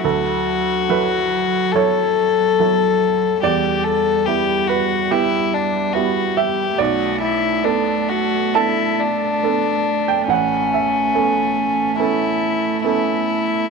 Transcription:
<<
  \new Staff \with { instrumentName = "Violin" } { \time 4/4 \key b \minor \tempo 4 = 70 fis'2 a'2 | g'8 a'8 g'8 fis'8 e'8 d'8 fis'8 g'8 | fis'8 e'8 d'8 fis'8 e'8 d'4. | cis'2 e'4 e'4 | }
  \new Staff \with { instrumentName = "Grand piano" } { \time 4/4 \key b \minor << { a'4 b'4 cis''2 | d''4. b'8 g'4. e''8 | d''2 a''4.~ a''16 g''16 | fis''8 e''2. r8 | } \\ { d,4 <fis e' a'>4 <fis e' a'>4 <fis e' a'>4 | e,4 <g b e'>4 <b e'>4 <g b e'>4 | b,,4 <b d' a'>4 <b d' a'>4 <b d' a'>4 | a,,4 <b cis' a'>4 <b cis' a'>4 <b cis' a'>4 | } >> }
  \new Staff \with { instrumentName = "Cello" } { \clef bass \time 4/4 \key b \minor fis1 | g1 | a1 | a1 | }
>>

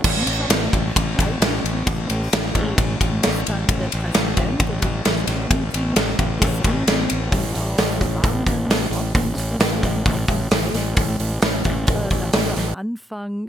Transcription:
<<
  \new Staff \with { instrumentName = "Fingered electric bass" } { \clef bass \time 4/4 \key c \major \tempo 4 = 132 a,,8 a,,8 a,,8 a,,8 a,,8 a,,8 a,,8 a,,8 | a,,8 a,,8 a,,8 a,,8 a,,8 a,,8 a,,8 a,,8 | a,,8 a,,8 a,,8 a,,8 a,,8 a,,8 a,,8 a,,8 | a,,8 a,,8 a,,8 a,,8 a,,8 a,,8 a,,8 a,,8 |
a,,8 a,,8 a,,8 a,,8 a,,8 a,,8 a,,8 a,,8 | a,,8 a,,8 a,,8 a,,8 a,,8 a,,8 a,,8 a,,8 | a,,8 a,,8 a,,8 a,,8 a,,8 a,,8 a,,8 a,,8 | }
  \new DrumStaff \with { instrumentName = "Drums" } \drummode { \time 4/4 <cymc bd>8 cymr8 <cymr sn>8 <bd cymr>8 <bd cymr>8 <bd cymr>8 <cymr sn>8 cymr8 | <bd cymr>8 cymr8 <cymr sn>8 <bd cymr>8 <bd cymr>8 <bd cymr>8 <cymr sn>8 cymr8 | <bd cymr>8 cymr8 <cymr sn>8 <bd cymr>8 <bd cymr>8 <bd cymr>8 <cymr sn>8 <cymr sn>8 | <bd cymr>8 cymr8 <cymr sn>8 <bd cymr>8 <bd cymr>8 <bd cymr>8 <cymr sn>8 cymr8 |
<hho bd>8 hho8 <hho sn>8 <hho bd>8 <hho bd>8 <hho bd>8 <hho sn>8 hho8 | <hho bd>8 hho8 <hho sn>8 <hho bd>8 <hho bd>8 <hho bd>8 <hho sn>8 <hho sn>8 | <hho bd>8 hho8 <hho sn>8 <hho bd>8 <hho bd>8 <hho bd>8 <hho sn>8 <hho sn>8 | }
>>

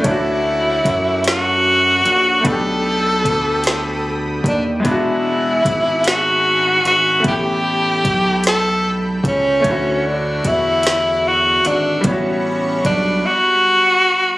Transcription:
<<
  \new Staff \with { instrumentName = "Analog synth pad" } { \time 6/8 \key d \major \tempo 4. = 50 << { <cis''' d'''>2. | <b'' dis'''>2. | b''2.~ | b''2. |
cis'''2. | <b'' cis'''>2. | } \\ { <fis' e''>2. | <a' g''>2. | <gis' e''>2. | <a' g''>2. |
<fis' e''>2. | <g fis''>2. | } >> }
  \new Staff \with { instrumentName = "Tenor saxophone" } { \time 6/8 \key d \major e'4. fis'4. | a'2 r8 d'8 | e'4. fis'4 fis'8 | g'4. a'8 r8 cis'8~ |
cis'8 d'8 e'4 fis'8 d'8 | cis'4 d'8 fis'4. | }
  \new Staff \with { instrumentName = "Grand piano" } { \time 6/8 \key d \major <a cis' d' e' fis'>2. | <a b d' g'>2. | <gis b d' e' fis'>2. | <a b e' g'>2. |
<d a e' fis' cis''>2. | <g b e' fis' cis''>2. | }
  \new Staff \with { instrumentName = "Analog synth bass" } { \clef bass \time 6/8 \key d \major d,4 fis,4. bes,,8 | b,,4 d,4. dis,8 | e,,4 gis,,4. gis,,8 | a,,4 b,,4. cis,8 |
d,4 e,4. gis,,8 | a,,4 b,,8 r4. | }
  \new DrumStaff \with { instrumentName = "Drums" } \drummode { \time 6/8 <hh bd>4 <hh bd>8 <hh sn>4 hh8 | <hh bd>4 <hh bd>8 <hh sn>4 <hh bd>8 | <hh bd>4 <hh bd>8 <hh sn>4 hh8 | <hh bd>4 <hh bd>8 <hh sn>4 <hh bd>8 |
<hh bd>4 <hh bd>8 <hh sn>4 hh8 | <hh bd>4 <hh bd>8 r4. | }
>>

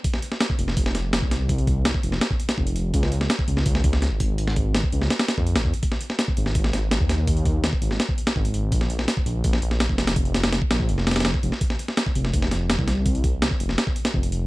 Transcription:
<<
  \new Staff \with { instrumentName = "Detuned saw bass" } { \clef bass \time 4/4 \key f \minor \tempo 4 = 166 r4. f,,8 f,,8 f,,8. c,8.~ | c,4~ c,16 r16 f,,8 r4 f,,4 | des,4 r8 des,8 des,8 des,8. aes,,8.~ | aes,,4~ aes,,16 r16 des,8 r8. f,8 aes,,16 f,16 r16 |
r4. aes,,8 aes,,8 aes,,8. ees,8.~ | ees,4~ ees,16 r16 aes,,8 r4 aes,,4 | bes,,4 r8 bes,,8 bes,,8 bes,,8. f,,8.~ | f,,4~ f,,16 r16 bes,,8 f,,4 f,,16 r16 f,,16 r16 |
r4. f,,8 f,,8 f,,8. c,8.~ | c,4~ c,16 r16 f,,8 r4 f,,4 | }
  \new DrumStaff \with { instrumentName = "Drums" } \drummode { \time 4/4 <hh bd>16 sn16 hh16 sn16 <hh sn>16 bd16 hh16 sn16 <hh bd>16 sn16 <hh sn>8 <hh sn>16 bd16 <hh sn>8 | <hh bd>16 hh16 <hh bd>8 <hh sn>16 bd16 hh16 sn16 <hh sn>16 bd16 hh16 <hh sn>16 bd16 hh16 hh8 | <hh bd>16 sn16 hh16 sn16 <hh sn>16 bd16 hh16 sn16 <hh bd>16 sn16 <hh bd>16 sn16 <hh sn>8 <hh bd>8 | hh16 sn16 <hh bd>8 <hh sn>16 bd16 hh16 sn16 <hh sn>16 <hh sn>16 <hh sn>16 bd16 hh16 <hh sn>16 bd16 hh16 |
<hh bd>16 sn16 hh16 sn16 <hh sn>16 bd16 hh16 sn16 <hh bd>16 sn16 <hh sn>8 <hh sn>16 bd16 <hh sn>8 | <hh bd>16 hh16 <hh bd>8 <hh sn>16 bd16 hh16 sn16 <hh sn>16 bd16 hh16 <hh sn>16 bd16 hh16 hh8 | <hh bd>16 sn16 hh16 sn16 <hh sn>16 bd16 hh8 <hh bd>16 sn16 hh16 sn16 <hh sn>16 bd16 <hh sn>16 <hh sn>16 | <hh bd>16 hh16 <hh sn>16 <hh sn>16 <hh sn>16 bd16 <hh sn>16 bd16 hh16 sn16 <hh sn>32 <hh sn>32 <hh sn>32 <hh sn>32 <hh sn>16 bd16 hh16 sn16 |
<hh bd>16 sn16 hh16 sn16 <hh sn>16 bd16 hh16 sn16 <hh bd>16 sn16 <hh sn>8 <hh sn>16 bd16 <hh sn>8 | <hh bd>16 hh16 <hh bd>8 <hh sn>16 bd16 hh16 sn16 <hh sn>16 bd16 hh16 <hh sn>16 bd16 hh16 hh8 | }
>>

